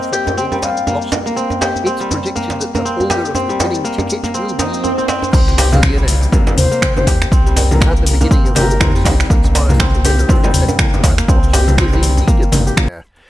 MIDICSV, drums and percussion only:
0, 0, Header, 1, 3, 480
1, 0, Start_track
1, 0, Key_signature, -3, "minor"
1, 0, Tempo, 495868
1, 1323, Time_signature, 4, 2, 24, 8
1, 12472, End_track
2, 0, Start_track
2, 0, Title_t, "Djembe"
2, 262, Note_on_c, 9, 63, 87
2, 359, Note_off_c, 9, 63, 0
2, 501, Note_on_c, 9, 63, 64
2, 598, Note_off_c, 9, 63, 0
2, 604, Note_on_c, 9, 62, 70
2, 701, Note_off_c, 9, 62, 0
2, 842, Note_on_c, 9, 63, 87
2, 939, Note_off_c, 9, 63, 0
2, 1083, Note_on_c, 9, 62, 106
2, 1086, Note_on_c, 9, 63, 64
2, 1180, Note_off_c, 9, 62, 0
2, 1183, Note_off_c, 9, 63, 0
2, 1455, Note_on_c, 9, 63, 83
2, 1551, Note_off_c, 9, 63, 0
2, 1564, Note_on_c, 9, 62, 94
2, 1661, Note_off_c, 9, 62, 0
2, 1700, Note_on_c, 9, 63, 56
2, 1797, Note_off_c, 9, 63, 0
2, 2043, Note_on_c, 9, 63, 88
2, 2139, Note_off_c, 9, 63, 0
2, 2289, Note_on_c, 9, 63, 56
2, 2386, Note_off_c, 9, 63, 0
2, 2419, Note_on_c, 9, 62, 73
2, 2516, Note_off_c, 9, 62, 0
2, 2660, Note_on_c, 9, 63, 92
2, 2757, Note_off_c, 9, 63, 0
2, 2904, Note_on_c, 9, 63, 65
2, 3000, Note_on_c, 9, 62, 96
2, 3001, Note_off_c, 9, 63, 0
2, 3097, Note_off_c, 9, 62, 0
2, 3239, Note_on_c, 9, 63, 84
2, 3336, Note_off_c, 9, 63, 0
2, 3483, Note_on_c, 9, 63, 64
2, 3485, Note_on_c, 9, 62, 95
2, 3579, Note_off_c, 9, 63, 0
2, 3582, Note_off_c, 9, 62, 0
2, 3857, Note_on_c, 9, 63, 91
2, 3954, Note_off_c, 9, 63, 0
2, 4099, Note_on_c, 9, 63, 67
2, 4196, Note_off_c, 9, 63, 0
2, 4442, Note_on_c, 9, 63, 79
2, 4445, Note_on_c, 9, 62, 75
2, 4539, Note_off_c, 9, 63, 0
2, 4542, Note_off_c, 9, 62, 0
2, 4689, Note_on_c, 9, 63, 56
2, 4786, Note_off_c, 9, 63, 0
2, 4920, Note_on_c, 9, 62, 113
2, 5017, Note_off_c, 9, 62, 0
2, 5057, Note_on_c, 9, 63, 89
2, 5153, Note_off_c, 9, 63, 0
2, 5165, Note_on_c, 9, 63, 70
2, 5262, Note_off_c, 9, 63, 0
2, 5402, Note_on_c, 9, 62, 103
2, 5499, Note_off_c, 9, 62, 0
2, 5542, Note_on_c, 9, 63, 89
2, 5639, Note_off_c, 9, 63, 0
2, 5781, Note_on_c, 9, 63, 63
2, 5877, Note_off_c, 9, 63, 0
2, 6123, Note_on_c, 9, 63, 87
2, 6220, Note_off_c, 9, 63, 0
2, 6263, Note_on_c, 9, 62, 86
2, 6359, Note_off_c, 9, 62, 0
2, 6364, Note_on_c, 9, 63, 65
2, 6461, Note_off_c, 9, 63, 0
2, 6746, Note_on_c, 9, 63, 99
2, 6842, Note_off_c, 9, 63, 0
2, 6847, Note_on_c, 9, 62, 100
2, 6943, Note_off_c, 9, 62, 0
2, 6983, Note_on_c, 9, 63, 68
2, 7080, Note_off_c, 9, 63, 0
2, 7322, Note_on_c, 9, 62, 102
2, 7333, Note_on_c, 9, 63, 88
2, 7419, Note_off_c, 9, 62, 0
2, 7430, Note_off_c, 9, 63, 0
2, 7571, Note_on_c, 9, 63, 75
2, 7668, Note_off_c, 9, 63, 0
2, 7947, Note_on_c, 9, 63, 102
2, 8043, Note_off_c, 9, 63, 0
2, 8181, Note_on_c, 9, 63, 69
2, 8278, Note_off_c, 9, 63, 0
2, 8285, Note_on_c, 9, 62, 90
2, 8382, Note_off_c, 9, 62, 0
2, 8529, Note_on_c, 9, 63, 91
2, 8626, Note_off_c, 9, 63, 0
2, 8763, Note_on_c, 9, 63, 69
2, 8772, Note_on_c, 9, 62, 125
2, 8860, Note_off_c, 9, 63, 0
2, 8869, Note_off_c, 9, 62, 0
2, 9139, Note_on_c, 9, 63, 93
2, 9236, Note_off_c, 9, 63, 0
2, 9245, Note_on_c, 9, 62, 96
2, 9342, Note_off_c, 9, 62, 0
2, 9377, Note_on_c, 9, 63, 76
2, 9474, Note_off_c, 9, 63, 0
2, 9729, Note_on_c, 9, 63, 100
2, 9826, Note_off_c, 9, 63, 0
2, 9966, Note_on_c, 9, 63, 73
2, 10063, Note_off_c, 9, 63, 0
2, 10108, Note_on_c, 9, 62, 83
2, 10205, Note_off_c, 9, 62, 0
2, 10343, Note_on_c, 9, 63, 101
2, 10439, Note_off_c, 9, 63, 0
2, 10589, Note_on_c, 9, 63, 71
2, 10682, Note_on_c, 9, 62, 114
2, 10686, Note_off_c, 9, 63, 0
2, 10779, Note_off_c, 9, 62, 0
2, 10931, Note_on_c, 9, 63, 102
2, 11028, Note_off_c, 9, 63, 0
2, 11164, Note_on_c, 9, 62, 109
2, 11165, Note_on_c, 9, 63, 71
2, 11261, Note_off_c, 9, 62, 0
2, 11262, Note_off_c, 9, 63, 0
2, 11551, Note_on_c, 9, 63, 100
2, 11648, Note_off_c, 9, 63, 0
2, 11786, Note_on_c, 9, 63, 73
2, 11883, Note_off_c, 9, 63, 0
2, 12121, Note_on_c, 9, 62, 72
2, 12131, Note_on_c, 9, 63, 103
2, 12218, Note_off_c, 9, 62, 0
2, 12227, Note_off_c, 9, 63, 0
2, 12361, Note_on_c, 9, 63, 69
2, 12458, Note_off_c, 9, 63, 0
2, 12472, End_track
3, 0, Start_track
3, 0, Title_t, "Drums"
3, 27, Note_on_c, 9, 82, 24
3, 124, Note_off_c, 9, 82, 0
3, 128, Note_on_c, 9, 82, 91
3, 224, Note_off_c, 9, 82, 0
3, 266, Note_on_c, 9, 82, 34
3, 362, Note_off_c, 9, 82, 0
3, 366, Note_on_c, 9, 82, 49
3, 463, Note_off_c, 9, 82, 0
3, 506, Note_on_c, 9, 82, 25
3, 603, Note_off_c, 9, 82, 0
3, 607, Note_on_c, 9, 82, 89
3, 703, Note_off_c, 9, 82, 0
3, 746, Note_on_c, 9, 82, 38
3, 843, Note_off_c, 9, 82, 0
3, 846, Note_on_c, 9, 82, 45
3, 943, Note_off_c, 9, 82, 0
3, 984, Note_on_c, 9, 82, 25
3, 1081, Note_off_c, 9, 82, 0
3, 1087, Note_on_c, 9, 82, 89
3, 1184, Note_off_c, 9, 82, 0
3, 1228, Note_on_c, 9, 82, 37
3, 1324, Note_off_c, 9, 82, 0
3, 1327, Note_on_c, 9, 82, 48
3, 1424, Note_off_c, 9, 82, 0
3, 1466, Note_on_c, 9, 82, 26
3, 1563, Note_off_c, 9, 82, 0
3, 1565, Note_on_c, 9, 82, 88
3, 1662, Note_off_c, 9, 82, 0
3, 1706, Note_on_c, 9, 82, 34
3, 1803, Note_off_c, 9, 82, 0
3, 1807, Note_on_c, 9, 82, 49
3, 1904, Note_off_c, 9, 82, 0
3, 1944, Note_on_c, 9, 82, 24
3, 2041, Note_off_c, 9, 82, 0
3, 2045, Note_on_c, 9, 82, 86
3, 2142, Note_off_c, 9, 82, 0
3, 2184, Note_on_c, 9, 82, 35
3, 2281, Note_off_c, 9, 82, 0
3, 2285, Note_on_c, 9, 82, 49
3, 2382, Note_off_c, 9, 82, 0
3, 2425, Note_on_c, 9, 82, 24
3, 2522, Note_off_c, 9, 82, 0
3, 2526, Note_on_c, 9, 82, 85
3, 2623, Note_off_c, 9, 82, 0
3, 2665, Note_on_c, 9, 82, 36
3, 2762, Note_off_c, 9, 82, 0
3, 2767, Note_on_c, 9, 82, 46
3, 2864, Note_off_c, 9, 82, 0
3, 2908, Note_on_c, 9, 82, 25
3, 3005, Note_off_c, 9, 82, 0
3, 3008, Note_on_c, 9, 82, 82
3, 3105, Note_off_c, 9, 82, 0
3, 3147, Note_on_c, 9, 82, 37
3, 3243, Note_off_c, 9, 82, 0
3, 3246, Note_on_c, 9, 82, 53
3, 3343, Note_off_c, 9, 82, 0
3, 3385, Note_on_c, 9, 82, 25
3, 3482, Note_off_c, 9, 82, 0
3, 3485, Note_on_c, 9, 82, 92
3, 3582, Note_off_c, 9, 82, 0
3, 3624, Note_on_c, 9, 82, 36
3, 3721, Note_off_c, 9, 82, 0
3, 3727, Note_on_c, 9, 82, 49
3, 3824, Note_off_c, 9, 82, 0
3, 3866, Note_on_c, 9, 82, 26
3, 3963, Note_off_c, 9, 82, 0
3, 3967, Note_on_c, 9, 82, 90
3, 4064, Note_off_c, 9, 82, 0
3, 4104, Note_on_c, 9, 82, 35
3, 4201, Note_off_c, 9, 82, 0
3, 4205, Note_on_c, 9, 82, 50
3, 4301, Note_off_c, 9, 82, 0
3, 4343, Note_on_c, 9, 82, 25
3, 4440, Note_off_c, 9, 82, 0
3, 4446, Note_on_c, 9, 82, 89
3, 4543, Note_off_c, 9, 82, 0
3, 4586, Note_on_c, 9, 82, 38
3, 4682, Note_off_c, 9, 82, 0
3, 4687, Note_on_c, 9, 82, 47
3, 4783, Note_off_c, 9, 82, 0
3, 4825, Note_on_c, 9, 82, 24
3, 4922, Note_off_c, 9, 82, 0
3, 4926, Note_on_c, 9, 82, 81
3, 5023, Note_off_c, 9, 82, 0
3, 5067, Note_on_c, 9, 82, 38
3, 5162, Note_on_c, 9, 36, 121
3, 5164, Note_off_c, 9, 82, 0
3, 5164, Note_on_c, 9, 49, 112
3, 5167, Note_on_c, 9, 82, 55
3, 5258, Note_off_c, 9, 36, 0
3, 5260, Note_off_c, 9, 49, 0
3, 5264, Note_off_c, 9, 82, 0
3, 5305, Note_on_c, 9, 62, 59
3, 5307, Note_on_c, 9, 82, 27
3, 5402, Note_off_c, 9, 62, 0
3, 5404, Note_off_c, 9, 82, 0
3, 5404, Note_on_c, 9, 46, 101
3, 5407, Note_on_c, 9, 82, 97
3, 5501, Note_off_c, 9, 46, 0
3, 5504, Note_off_c, 9, 82, 0
3, 5541, Note_on_c, 9, 64, 98
3, 5542, Note_on_c, 9, 47, 77
3, 5546, Note_on_c, 9, 82, 41
3, 5636, Note_on_c, 9, 62, 42
3, 5637, Note_on_c, 9, 63, 92
3, 5638, Note_off_c, 9, 64, 0
3, 5639, Note_off_c, 9, 47, 0
3, 5642, Note_on_c, 9, 36, 125
3, 5643, Note_off_c, 9, 82, 0
3, 5643, Note_on_c, 9, 26, 114
3, 5647, Note_on_c, 9, 82, 57
3, 5733, Note_off_c, 9, 62, 0
3, 5734, Note_off_c, 9, 63, 0
3, 5739, Note_off_c, 9, 36, 0
3, 5740, Note_off_c, 9, 26, 0
3, 5743, Note_off_c, 9, 82, 0
3, 5786, Note_on_c, 9, 82, 27
3, 5882, Note_on_c, 9, 63, 66
3, 5883, Note_off_c, 9, 82, 0
3, 5883, Note_on_c, 9, 46, 98
3, 5887, Note_on_c, 9, 82, 96
3, 5979, Note_off_c, 9, 63, 0
3, 5980, Note_off_c, 9, 46, 0
3, 5983, Note_off_c, 9, 82, 0
3, 6015, Note_on_c, 9, 62, 53
3, 6027, Note_on_c, 9, 82, 40
3, 6111, Note_off_c, 9, 62, 0
3, 6122, Note_on_c, 9, 36, 119
3, 6124, Note_off_c, 9, 82, 0
3, 6127, Note_on_c, 9, 64, 114
3, 6128, Note_on_c, 9, 63, 56
3, 6128, Note_on_c, 9, 82, 53
3, 6219, Note_off_c, 9, 36, 0
3, 6224, Note_off_c, 9, 64, 0
3, 6225, Note_off_c, 9, 63, 0
3, 6225, Note_off_c, 9, 82, 0
3, 6261, Note_on_c, 9, 64, 98
3, 6268, Note_on_c, 9, 82, 27
3, 6358, Note_off_c, 9, 64, 0
3, 6364, Note_off_c, 9, 82, 0
3, 6366, Note_on_c, 9, 46, 98
3, 6366, Note_on_c, 9, 47, 83
3, 6366, Note_on_c, 9, 62, 42
3, 6370, Note_on_c, 9, 82, 100
3, 6462, Note_off_c, 9, 62, 0
3, 6463, Note_off_c, 9, 46, 0
3, 6463, Note_off_c, 9, 47, 0
3, 6466, Note_off_c, 9, 82, 0
3, 6507, Note_on_c, 9, 82, 41
3, 6603, Note_on_c, 9, 36, 115
3, 6604, Note_off_c, 9, 82, 0
3, 6605, Note_on_c, 9, 26, 114
3, 6605, Note_on_c, 9, 47, 87
3, 6608, Note_on_c, 9, 82, 53
3, 6700, Note_off_c, 9, 36, 0
3, 6701, Note_off_c, 9, 26, 0
3, 6701, Note_off_c, 9, 47, 0
3, 6705, Note_off_c, 9, 82, 0
3, 6742, Note_on_c, 9, 63, 96
3, 6749, Note_on_c, 9, 82, 28
3, 6839, Note_off_c, 9, 63, 0
3, 6843, Note_on_c, 9, 36, 78
3, 6845, Note_off_c, 9, 82, 0
3, 6846, Note_on_c, 9, 46, 91
3, 6849, Note_on_c, 9, 62, 56
3, 6849, Note_on_c, 9, 82, 91
3, 6940, Note_off_c, 9, 36, 0
3, 6942, Note_off_c, 9, 46, 0
3, 6945, Note_off_c, 9, 62, 0
3, 6946, Note_off_c, 9, 82, 0
3, 6986, Note_on_c, 9, 26, 66
3, 6989, Note_on_c, 9, 82, 41
3, 7083, Note_off_c, 9, 26, 0
3, 7083, Note_on_c, 9, 36, 127
3, 7086, Note_off_c, 9, 82, 0
3, 7089, Note_on_c, 9, 82, 59
3, 7180, Note_off_c, 9, 36, 0
3, 7186, Note_off_c, 9, 82, 0
3, 7228, Note_on_c, 9, 82, 29
3, 7230, Note_on_c, 9, 62, 55
3, 7325, Note_off_c, 9, 82, 0
3, 7325, Note_on_c, 9, 46, 97
3, 7327, Note_off_c, 9, 62, 0
3, 7328, Note_on_c, 9, 82, 100
3, 7422, Note_off_c, 9, 46, 0
3, 7425, Note_off_c, 9, 82, 0
3, 7466, Note_on_c, 9, 47, 76
3, 7466, Note_on_c, 9, 64, 102
3, 7469, Note_on_c, 9, 82, 38
3, 7556, Note_on_c, 9, 63, 101
3, 7563, Note_off_c, 9, 47, 0
3, 7563, Note_off_c, 9, 64, 0
3, 7563, Note_on_c, 9, 36, 127
3, 7566, Note_off_c, 9, 82, 0
3, 7566, Note_on_c, 9, 26, 109
3, 7569, Note_on_c, 9, 62, 36
3, 7570, Note_on_c, 9, 82, 55
3, 7653, Note_off_c, 9, 63, 0
3, 7660, Note_off_c, 9, 36, 0
3, 7663, Note_off_c, 9, 26, 0
3, 7666, Note_off_c, 9, 62, 0
3, 7667, Note_off_c, 9, 82, 0
3, 7710, Note_on_c, 9, 82, 28
3, 7804, Note_on_c, 9, 63, 76
3, 7806, Note_off_c, 9, 82, 0
3, 7807, Note_on_c, 9, 46, 94
3, 7810, Note_on_c, 9, 82, 101
3, 7901, Note_off_c, 9, 63, 0
3, 7903, Note_off_c, 9, 46, 0
3, 7907, Note_off_c, 9, 82, 0
3, 7943, Note_on_c, 9, 62, 55
3, 7948, Note_on_c, 9, 82, 42
3, 8040, Note_off_c, 9, 62, 0
3, 8043, Note_on_c, 9, 36, 127
3, 8045, Note_off_c, 9, 82, 0
3, 8048, Note_on_c, 9, 82, 55
3, 8140, Note_off_c, 9, 36, 0
3, 8145, Note_off_c, 9, 82, 0
3, 8187, Note_on_c, 9, 82, 27
3, 8276, Note_on_c, 9, 64, 85
3, 8284, Note_off_c, 9, 82, 0
3, 8284, Note_on_c, 9, 63, 66
3, 8286, Note_on_c, 9, 46, 95
3, 8286, Note_on_c, 9, 47, 81
3, 8286, Note_on_c, 9, 62, 45
3, 8289, Note_on_c, 9, 82, 100
3, 8373, Note_off_c, 9, 64, 0
3, 8381, Note_off_c, 9, 63, 0
3, 8382, Note_off_c, 9, 46, 0
3, 8382, Note_off_c, 9, 47, 0
3, 8383, Note_off_c, 9, 62, 0
3, 8386, Note_off_c, 9, 82, 0
3, 8428, Note_on_c, 9, 82, 42
3, 8517, Note_on_c, 9, 64, 84
3, 8523, Note_on_c, 9, 36, 122
3, 8523, Note_on_c, 9, 63, 124
3, 8525, Note_off_c, 9, 82, 0
3, 8525, Note_on_c, 9, 26, 104
3, 8529, Note_on_c, 9, 82, 54
3, 8614, Note_off_c, 9, 64, 0
3, 8620, Note_off_c, 9, 36, 0
3, 8620, Note_off_c, 9, 63, 0
3, 8622, Note_off_c, 9, 26, 0
3, 8625, Note_off_c, 9, 82, 0
3, 8669, Note_on_c, 9, 82, 29
3, 8757, Note_on_c, 9, 63, 101
3, 8764, Note_on_c, 9, 36, 86
3, 8764, Note_on_c, 9, 62, 50
3, 8765, Note_on_c, 9, 46, 88
3, 8766, Note_off_c, 9, 82, 0
3, 8769, Note_on_c, 9, 82, 98
3, 8854, Note_off_c, 9, 63, 0
3, 8860, Note_off_c, 9, 36, 0
3, 8860, Note_off_c, 9, 62, 0
3, 8862, Note_off_c, 9, 46, 0
3, 8866, Note_off_c, 9, 82, 0
3, 8906, Note_on_c, 9, 26, 68
3, 8909, Note_on_c, 9, 82, 42
3, 9003, Note_off_c, 9, 26, 0
3, 9003, Note_on_c, 9, 36, 127
3, 9006, Note_off_c, 9, 82, 0
3, 9009, Note_on_c, 9, 82, 57
3, 9100, Note_off_c, 9, 36, 0
3, 9106, Note_off_c, 9, 82, 0
3, 9140, Note_on_c, 9, 62, 51
3, 9149, Note_on_c, 9, 82, 28
3, 9237, Note_off_c, 9, 62, 0
3, 9245, Note_off_c, 9, 82, 0
3, 9245, Note_on_c, 9, 46, 92
3, 9248, Note_on_c, 9, 82, 103
3, 9342, Note_off_c, 9, 46, 0
3, 9345, Note_off_c, 9, 82, 0
3, 9384, Note_on_c, 9, 47, 76
3, 9387, Note_on_c, 9, 64, 88
3, 9387, Note_on_c, 9, 82, 41
3, 9481, Note_off_c, 9, 47, 0
3, 9482, Note_on_c, 9, 62, 37
3, 9483, Note_on_c, 9, 36, 125
3, 9483, Note_on_c, 9, 63, 101
3, 9484, Note_off_c, 9, 64, 0
3, 9484, Note_off_c, 9, 82, 0
3, 9485, Note_on_c, 9, 26, 113
3, 9489, Note_on_c, 9, 82, 55
3, 9579, Note_off_c, 9, 62, 0
3, 9580, Note_off_c, 9, 36, 0
3, 9580, Note_off_c, 9, 63, 0
3, 9582, Note_off_c, 9, 26, 0
3, 9585, Note_off_c, 9, 82, 0
3, 9627, Note_on_c, 9, 82, 28
3, 9721, Note_on_c, 9, 63, 66
3, 9723, Note_off_c, 9, 82, 0
3, 9725, Note_on_c, 9, 46, 94
3, 9728, Note_on_c, 9, 82, 105
3, 9818, Note_off_c, 9, 63, 0
3, 9821, Note_off_c, 9, 46, 0
3, 9825, Note_off_c, 9, 82, 0
3, 9864, Note_on_c, 9, 62, 49
3, 9866, Note_on_c, 9, 82, 41
3, 9955, Note_on_c, 9, 63, 62
3, 9959, Note_on_c, 9, 64, 115
3, 9961, Note_off_c, 9, 62, 0
3, 9963, Note_off_c, 9, 82, 0
3, 9963, Note_on_c, 9, 36, 127
3, 9967, Note_on_c, 9, 82, 54
3, 10052, Note_off_c, 9, 63, 0
3, 10055, Note_off_c, 9, 64, 0
3, 10060, Note_off_c, 9, 36, 0
3, 10064, Note_off_c, 9, 82, 0
3, 10101, Note_on_c, 9, 64, 104
3, 10105, Note_on_c, 9, 82, 29
3, 10198, Note_off_c, 9, 64, 0
3, 10199, Note_on_c, 9, 62, 39
3, 10202, Note_off_c, 9, 82, 0
3, 10202, Note_on_c, 9, 46, 89
3, 10202, Note_on_c, 9, 47, 78
3, 10205, Note_on_c, 9, 82, 100
3, 10296, Note_off_c, 9, 62, 0
3, 10298, Note_off_c, 9, 46, 0
3, 10298, Note_off_c, 9, 47, 0
3, 10302, Note_off_c, 9, 82, 0
3, 10345, Note_on_c, 9, 82, 41
3, 10442, Note_off_c, 9, 82, 0
3, 10443, Note_on_c, 9, 36, 127
3, 10444, Note_on_c, 9, 26, 109
3, 10444, Note_on_c, 9, 47, 85
3, 10447, Note_on_c, 9, 82, 54
3, 10540, Note_off_c, 9, 36, 0
3, 10541, Note_off_c, 9, 26, 0
3, 10541, Note_off_c, 9, 47, 0
3, 10544, Note_off_c, 9, 82, 0
3, 10587, Note_on_c, 9, 82, 30
3, 10589, Note_on_c, 9, 63, 110
3, 10683, Note_on_c, 9, 36, 84
3, 10684, Note_off_c, 9, 82, 0
3, 10684, Note_on_c, 9, 46, 88
3, 10685, Note_off_c, 9, 63, 0
3, 10686, Note_on_c, 9, 62, 48
3, 10688, Note_on_c, 9, 82, 102
3, 10780, Note_off_c, 9, 36, 0
3, 10781, Note_off_c, 9, 46, 0
3, 10783, Note_off_c, 9, 62, 0
3, 10785, Note_off_c, 9, 82, 0
3, 10825, Note_on_c, 9, 26, 63
3, 10828, Note_on_c, 9, 82, 43
3, 10922, Note_off_c, 9, 26, 0
3, 10923, Note_on_c, 9, 36, 125
3, 10925, Note_off_c, 9, 82, 0
3, 10928, Note_on_c, 9, 82, 59
3, 11020, Note_off_c, 9, 36, 0
3, 11025, Note_off_c, 9, 82, 0
3, 11063, Note_on_c, 9, 62, 50
3, 11068, Note_on_c, 9, 82, 28
3, 11160, Note_off_c, 9, 62, 0
3, 11165, Note_off_c, 9, 82, 0
3, 11167, Note_on_c, 9, 46, 91
3, 11170, Note_on_c, 9, 82, 102
3, 11263, Note_off_c, 9, 46, 0
3, 11267, Note_off_c, 9, 82, 0
3, 11305, Note_on_c, 9, 47, 77
3, 11305, Note_on_c, 9, 64, 93
3, 11309, Note_on_c, 9, 82, 39
3, 11397, Note_on_c, 9, 62, 35
3, 11401, Note_on_c, 9, 63, 110
3, 11402, Note_off_c, 9, 47, 0
3, 11402, Note_off_c, 9, 64, 0
3, 11403, Note_on_c, 9, 36, 127
3, 11405, Note_on_c, 9, 26, 110
3, 11406, Note_off_c, 9, 82, 0
3, 11409, Note_on_c, 9, 82, 54
3, 11493, Note_off_c, 9, 62, 0
3, 11498, Note_off_c, 9, 63, 0
3, 11500, Note_off_c, 9, 36, 0
3, 11502, Note_off_c, 9, 26, 0
3, 11505, Note_off_c, 9, 82, 0
3, 11547, Note_on_c, 9, 82, 28
3, 11641, Note_on_c, 9, 63, 73
3, 11643, Note_on_c, 9, 46, 89
3, 11644, Note_off_c, 9, 82, 0
3, 11646, Note_on_c, 9, 82, 96
3, 11738, Note_off_c, 9, 63, 0
3, 11739, Note_off_c, 9, 46, 0
3, 11743, Note_off_c, 9, 82, 0
3, 11784, Note_on_c, 9, 62, 46
3, 11786, Note_on_c, 9, 82, 41
3, 11881, Note_off_c, 9, 62, 0
3, 11883, Note_off_c, 9, 82, 0
3, 11883, Note_on_c, 9, 36, 126
3, 11888, Note_on_c, 9, 82, 56
3, 11980, Note_off_c, 9, 36, 0
3, 11985, Note_off_c, 9, 82, 0
3, 12027, Note_on_c, 9, 82, 28
3, 12118, Note_on_c, 9, 63, 77
3, 12124, Note_off_c, 9, 82, 0
3, 12124, Note_on_c, 9, 46, 93
3, 12124, Note_on_c, 9, 47, 80
3, 12124, Note_on_c, 9, 62, 42
3, 12124, Note_on_c, 9, 64, 86
3, 12128, Note_on_c, 9, 82, 99
3, 12214, Note_off_c, 9, 63, 0
3, 12221, Note_off_c, 9, 46, 0
3, 12221, Note_off_c, 9, 47, 0
3, 12221, Note_off_c, 9, 62, 0
3, 12221, Note_off_c, 9, 64, 0
3, 12224, Note_off_c, 9, 82, 0
3, 12267, Note_on_c, 9, 82, 43
3, 12363, Note_off_c, 9, 82, 0
3, 12363, Note_on_c, 9, 36, 124
3, 12364, Note_on_c, 9, 63, 102
3, 12365, Note_on_c, 9, 26, 104
3, 12367, Note_on_c, 9, 64, 78
3, 12369, Note_on_c, 9, 82, 54
3, 12460, Note_off_c, 9, 36, 0
3, 12461, Note_off_c, 9, 63, 0
3, 12462, Note_off_c, 9, 26, 0
3, 12463, Note_off_c, 9, 64, 0
3, 12465, Note_off_c, 9, 82, 0
3, 12472, End_track
0, 0, End_of_file